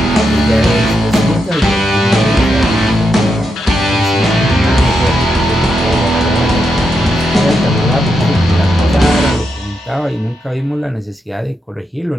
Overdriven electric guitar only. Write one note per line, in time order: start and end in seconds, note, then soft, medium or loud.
0.00 0.15 E2 medium
0.00 0.15 B2 medium
0.00 0.15 E3 loud
0.16 0.64 D3 medium
0.16 0.64 A3 medium
0.16 0.64 D4 medium
0.64 0.88 A2 loud
0.64 0.88 E3 loud
0.64 0.88 A3 loud
0.89 1.08 A2 medium
0.89 1.09 E3 medium
1.13 1.33 A2 medium
1.13 1.33 E3 medium
1.62 2.12 G3 medium
1.62 2.12 D4 loud
1.62 2.12 G4 loud
2.13 2.37 A2 medium
2.13 2.37 E3 medium
2.13 2.37 A3 medium
2.38 2.62 C3 medium
2.38 2.62 G3 loud
2.38 2.63 C4 loud
2.63 2.88 A2 loud
2.63 2.88 E3 loud
2.63 2.89 A3 loud
2.89 3.10 A2 medium
2.89 3.10 E3 medium
3.15 3.36 A2 medium
3.15 3.36 E3 medium
3.68 4.21 G3 medium
3.68 4.22 D4 loud
3.68 4.22 G4 loud
4.23 4.49 A2 medium
4.23 4.50 E3 medium
4.23 4.50 A3 loud
4.51 4.78 C3 medium
4.51 4.78 G3 medium
4.51 4.78 C4 loud
4.78 8.95 E2 loud
4.78 8.96 B2 medium
4.82 8.97 E3 loud
9.00 9.27 E2 medium
9.00 9.28 B2 loud
9.04 9.29 E3 loud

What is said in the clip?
que ella es, es, zurda y aquí ninguno, o sea, no fue que, que, le enseñamos ni nada, ella desde pequeña todo lo agarraba ya con la mano izquierda, los lápices, la cuchara, lo que juntaba y nunca vimos la necesidad de corregirlo